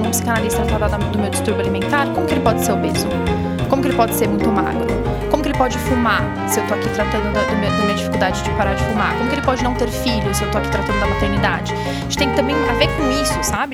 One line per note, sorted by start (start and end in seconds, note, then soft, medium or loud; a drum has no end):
0.00 0.47 F#2 medium
0.00 0.19 A#3 medium
0.00 high conga soft
0.00 high timbale medium
0.04 0.31 F#3 medium
0.04 0.31 F#4 medium
0.04 0.32 F#5 medium
0.04 high bongo medium
0.19 0.38 C#3 medium
0.19 high bongo soft
0.19 high conga soft
0.36 0.51 F#3 medium
0.36 0.50 A#3 medium
0.36 0.51 A#4 medium
0.36 0.51 C#5 medium
0.36 high bongo medium
0.36 high conga loud
0.36 high timbale loud
0.36 claves medium
0.52 0.98 C#2 medium
0.52 0.66 F#3 medium
0.52 0.70 A#3 loud
0.52 0.67 F#4 medium
0.52 0.67 F#5 medium
0.52 high bongo soft
0.52 high conga soft
0.52 high timbale medium
0.68 1.17 G#3 medium
0.68 0.83 A#3 medium
0.68 0.83 A#4 medium
0.68 0.83 C#5 medium
0.68 high bongo medium
0.68 high conga soft
0.68 low conga medium
0.68 high timbale medium
0.68 claves medium
0.84 1.12 A#3 medium
0.84 1.12 A#4 medium
0.84 1.12 C#5 medium
0.84 high bongo soft
0.84 high conga soft
0.84 low conga medium
1.00 1.76 F#2 medium
1.00 high bongo soft
1.00 low bongo medium
1.00 high conga medium
1.00 high timbale medium
1.00 low timbale medium
1.17 1.44 F#3 medium
1.17 1.32 C4 loud
1.17 1.45 F#4 medium
1.17 1.45 F#5 medium
1.17 high conga soft
1.33 1.43 C#4 medium
1.33 high bongo medium
1.33 high conga soft
1.33 high timbale loud
1.33 claves medium
1.49 1.76 A#3 medium
1.49 1.76 A#4 medium
1.49 1.76 C#5 medium
1.49 high bongo soft
1.49 high conga soft
1.49 high timbale medium
1.64 high bongo medium
1.64 high conga medium
1.82 2.12 A#2 loud
1.82 2.09 A#3 medium
1.82 1.99 D#4 medium
1.82 2.09 A#4 medium
1.82 2.09 C#5 medium
1.82 high bongo soft
1.82 high timbale loud
1.82 claves medium
1.97 2.16 E4 medium
1.97 high bongo medium
1.97 high conga soft
1.97 high timbale medium
2.14 2.30 F#2 medium
2.14 2.41 A#3 medium
2.14 2.32 D#4 loud
2.14 2.41 A#4 medium
2.14 2.41 C#5 medium
2.14 high bongo soft
2.14 high conga soft
2.30 3.06 F2 medium
2.30 2.47 C#4 medium
2.30 high bongo soft
2.30 low bongo medium
2.30 high conga soft
2.30 high timbale medium
2.30 low timbale medium
2.30 claves medium
2.46 2.60 F3 medium
2.46 2.66 C4 loud
2.46 2.60 F4 medium
2.46 2.61 F5 medium
2.46 high conga medium
2.46 high timbale medium
2.62 2.90 F3 medium
2.62 2.80 A#3 medium
2.62 2.90 F4 medium
2.62 2.90 F5 medium
2.62 high bongo medium
2.62 high conga soft
2.62 high timbale medium
2.78 2.98 D#4 loud
2.78 high bongo soft
2.78 high conga soft
2.94 3.09 G#3 medium
2.94 3.07 G4 medium
2.94 3.09 G#4 medium
2.94 3.09 C5 medium
2.94 high bongo medium
2.94 high conga medium
2.94 high timbale loud
2.94 claves medium
3.06 3.18 C5 loud
3.11 3.56 F2 loud
3.11 3.25 F3 medium
3.11 3.24 F4 medium
3.11 3.25 F5 medium
3.11 high bongo soft
3.11 high conga soft
3.11 high timbale medium
3.17 3.27 A#4 medium
3.27 3.41 G#3 medium
3.27 3.37 G#4 loud
3.27 3.41 G#4 medium
3.27 3.41 C5 medium
3.27 high bongo medium
3.27 high conga soft
3.27 low conga medium
3.27 high timbale medium
3.27 claves medium
3.43 3.70 G#3 medium
3.43 3.71 G#4 medium
3.43 3.71 C5 medium
3.43 high bongo soft
3.43 high conga soft
3.59 4.35 A#1 medium
3.59 high bongo soft
3.59 low bongo medium
3.59 high conga medium
3.59 high timbale medium
3.59 low timbale medium
3.76 4.03 F3 medium
3.76 4.03 F4 medium
3.76 4.03 F5 medium
3.76 high conga soft
3.91 4.07 C#4 medium
3.91 high bongo medium
3.91 high conga soft
3.91 high timbale loud
3.91 claves medium
4.08 4.35 G#3 medium
4.08 4.26 D4 medium
4.08 4.35 G#4 medium
4.08 4.35 A#4 medium
4.08 high bongo soft
4.08 high conga soft
4.08 high timbale medium
4.24 4.39 D#4 medium
4.24 high bongo medium
4.24 high conga medium
4.24 high timbale medium
4.40 4.85 D#2 loud
4.40 4.67 A#3 medium
4.40 4.70 G4 loud
4.40 4.67 A#4 medium
4.40 4.68 C#5 medium
4.40 high bongo soft
4.40 high timbale medium
4.40 claves medium
4.56 high bongo medium
4.56 high conga soft
4.56 high timbale medium
4.72 4.99 A#3 medium
4.72 5.00 A#4 medium
4.72 5.00 C#5 medium
4.72 high bongo soft
4.72 high conga soft
4.72 low timbale medium
4.89 5.64 G#1 medium
4.89 high bongo soft
4.89 low bongo medium
4.89 high conga soft
4.89 low timbale loud
4.89 claves medium
5.05 5.19 G#3 medium
5.05 5.19 G#4 medium
5.05 5.19 G#5 medium
5.05 high conga medium
5.05 low timbale medium
5.21 5.35 G#3 medium
5.21 5.35 G#4 medium
5.21 5.36 G#5 medium
5.21 cowbell loud
5.21 high conga soft
5.21 low agogo medium
5.38 5.65 C4 medium
5.38 5.65 C5 medium
5.38 5.65 D#5 medium
5.38 high conga soft
5.54 cowbell medium
5.54 high conga loud
5.54 low agogo loud
5.54 claves medium
5.70 6.15 D#2 medium
5.70 5.97 G#3 medium
5.70 5.90 D4 medium
5.70 5.97 G#4 medium
5.70 5.97 G#5 medium
5.70 high conga soft
5.86 6.06 D#4 medium
5.86 cowbell loud
5.86 high conga soft
5.86 low conga medium
5.86 low agogo loud
5.86 claves medium
6.03 6.30 C4 medium
6.03 6.23 C#4 medium
6.03 6.30 C5 medium
6.03 6.30 D#5 medium
6.03 high conga soft
6.18 6.94 G2 medium
6.18 6.36 D#4 medium
6.18 cowbell medium
6.18 high conga medium
6.18 low timbale medium
6.18 low agogo medium
6.35 6.62 G3 medium
6.35 6.55 E4 medium
6.35 6.63 G4 medium
6.35 6.63 G5 medium
6.35 cowbell medium
6.35 high conga soft
6.51 6.72 F4 medium
6.51 cowbell loud
6.51 high conga soft
6.51 low agogo loud
6.51 claves medium
6.67 6.94 A#3 medium
6.67 6.88 F#4 medium
6.67 6.95 A#4 medium
6.67 6.95 C#5 medium
6.67 high conga soft
6.67 low agogo medium
6.84 7.04 G4 medium
6.84 cowbell medium
6.84 high conga loud
6.99 7.30 C2 medium
6.99 7.27 G#3 medium
6.99 7.27 G#4 medium
6.99 7.20 G#4 medium
6.99 7.27 G#5 medium
6.99 low agogo loud
6.99 claves medium
7.16 7.34 A#4 medium
7.16 cowbell loud
7.16 high conga soft
7.16 low agogo medium
7.33 7.48 D#2 medium
7.33 7.59 C4 medium
7.33 7.59 C5 medium
7.33 7.52 C5 loud
7.33 7.60 E5 medium
7.33 high conga soft
7.48 8.24 F2 medium
7.48 7.66 D5 medium
7.48 cowbell medium
7.48 high conga soft
7.48 low timbale medium
7.48 low agogo loud
7.48 claves medium
7.65 7.79 G#3 medium
7.65 7.79 G#4 medium
7.65 7.96 D#5 loud
7.65 7.79 G#5 medium
7.65 high conga medium
7.81 7.94 G#3 medium
7.81 7.95 G#4 medium
7.81 7.95 G#5 medium
7.81 cowbell loud
7.81 low agogo medium
7.98 8.24 C4 medium
7.98 8.24 C5 medium
7.98 8.25 D#5 medium
7.98 high conga soft
8.13 cowbell medium
8.13 high conga medium
8.13 low agogo loud
8.13 claves medium
8.30 8.75 C2 loud
8.30 8.57 G#3 medium
8.30 8.65 F4 medium
8.30 8.57 G#4 medium
8.30 8.57 G#5 medium
8.30 high conga soft
8.46 cowbell loud
8.46 high conga soft
8.46 low conga medium
8.46 low agogo loud
8.46 claves medium
8.62 8.89 C4 medium
8.62 8.95 G4 loud
8.62 8.89 C5 medium
8.62 8.89 D#5 medium
8.62 high conga soft
8.62 low conga medium
8.78 9.54 D#2 medium
8.78 cowbell medium
8.78 high conga medium
8.78 low timbale medium
8.78 low agogo medium
8.95 9.21 F#3 medium
8.95 9.22 F#4 medium
8.95 9.15 G#4 loud
8.95 9.22 F#5 medium
8.95 cowbell medium
8.95 high conga soft
9.11 9.48 A#4 loud
9.11 cowbell loud
9.11 high conga soft
9.11 low agogo loud
9.11 claves medium
9.26 9.54 A#3 medium
9.26 9.54 A#4 medium
9.26 9.54 C#5 medium
9.26 high conga soft
9.26 low agogo medium
9.44 9.61 F#4 medium
9.44 cowbell medium
9.44 high conga medium
9.59 9.89 G#1 loud
9.59 9.86 G#3 medium
9.59 9.86 G#4 medium
9.59 9.86 G#5 medium
9.59 low agogo loud
9.59 claves medium
9.75 cowbell loud
9.75 high conga soft
9.75 low agogo medium
9.91 10.07 C2 medium
9.91 10.19 C4 medium
9.91 10.19 C5 medium
9.91 10.19 D#5 medium
9.91 high conga soft
10.07 10.83 C#2 medium
10.07 cowbell medium
10.07 high conga soft
10.07 low timbale medium
10.07 low agogo loud
10.07 claves medium
10.24 10.37 G#3 medium
10.24 10.37 G#4 medium
10.24 10.57 G#4 medium
10.24 10.38 G#5 medium
10.24 high conga medium
10.40 10.53 G#3 medium
10.40 10.54 G#4 medium
10.40 10.54 G#5 medium
10.40 cowbell medium
10.40 high conga soft
10.40 low agogo medium
10.56 10.83 C#4 medium
10.56 10.88 A#4 medium
10.56 10.83 C#5 medium
10.56 10.83 F5 medium
10.56 high conga soft
10.72 cowbell medium
10.72 high conga medium
10.72 low agogo loud
10.72 claves medium
10.88 11.34 G#1 medium
10.88 11.15 G#3 medium
10.88 11.15 G#4 medium
10.88 11.06 C5 loud
10.88 11.16 G#5 medium
10.88 high conga soft
11.04 11.39 C#5 loud
11.04 cowbell loud
11.04 high conga soft
11.04 low conga medium
11.04 low agogo loud
11.04 claves medium
11.20 11.47 C#4 medium
11.20 11.47 C#5 medium
11.20 11.48 F5 medium
11.20 high conga soft
11.20 low conga medium
11.36 12.12 A#1 medium
11.36 11.54 A#4 medium
11.36 cowbell medium
11.36 high conga medium
11.36 low timbale medium
11.36 low agogo medium
11.52 11.79 G#3 medium
11.52 11.80 G#4 medium
11.52 11.80 G#5 medium
11.52 cowbell medium
11.52 high conga soft
11.69 cowbell loud
11.69 high conga soft
11.69 low agogo loud
11.69 claves medium
11.85 12.12 C#4 medium
11.85 12.12 C#5 medium
11.85 12.12 F5 medium
11.85 high conga soft
11.85 low agogo medium
12.01 cowbell medium
12.01 high conga medium
12.17 12.63 D#2 loud
12.17 12.44 G3 loud
12.17 12.45 G4 medium
12.17 12.49 A#4 medium
12.17 12.45 G5 medium
12.17 low agogo loud
12.17 claves medium
12.33 cowbell loud
12.33 high conga soft
12.33 low agogo medium
12.50 12.77 A#3 medium
12.50 12.77 C#4 medium
12.50 12.77 A#4 medium
12.50 12.81 C5 loud
12.50 high conga soft
12.66 13.41 G#1 medium
12.66 cowbell medium
12.66 high conga soft
12.66 low timbale medium
12.66 low agogo loud
12.66 claves medium
12.82 12.96 G#3 medium
12.82 12.96 G#4 medium
12.82 13.01 C#5 medium
12.82 12.96 G#5 medium
12.82 high conga medium
12.98 13.12 G#3 medium
12.98 13.12 G#4 medium
12.98 13.34 D#5 loud
12.98 13.12 G#5 medium
12.98 cowbell loud
12.98 high conga soft
12.98 low agogo medium
13.15 13.42 C4 medium
13.15 13.42 C5 medium
13.15 13.42 D#5 medium
13.15 high conga soft
13.30 13.48 C5 medium
13.30 cowbell medium
13.30 high conga medium
13.30 low agogo loud
13.30 claves medium
13.47 13.56 D#2 loud
13.47 13.56 G#3 medium
13.47 13.56 G#4 medium
13.47 13.56 G#5 loud
13.47 high conga soft